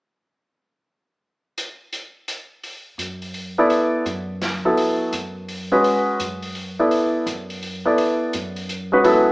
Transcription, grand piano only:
3.58 B3 E4 A4 D5
4.65 F#3 B3 E4 A4
5.72 G#3 C#4 F#4 B4
6.79 B3 E4 A4 D5
7.85 B3 E4 A4 D5
8.92 G#3 C#4 F#4 B4
9.04 F#3 B3 E4 A4

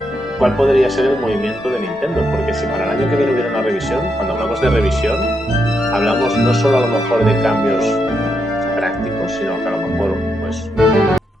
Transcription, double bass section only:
Already playing: D2
0.41 G#1
1.27 A1
2.13 D2
2.97 A1
3.82 C#2
4.65 C#2
5.50 A#1
6.35 A#1
7.21 A1
8.08 A#1
8.98 A1
9.88 E1
10.78 A1
11.08 F#1

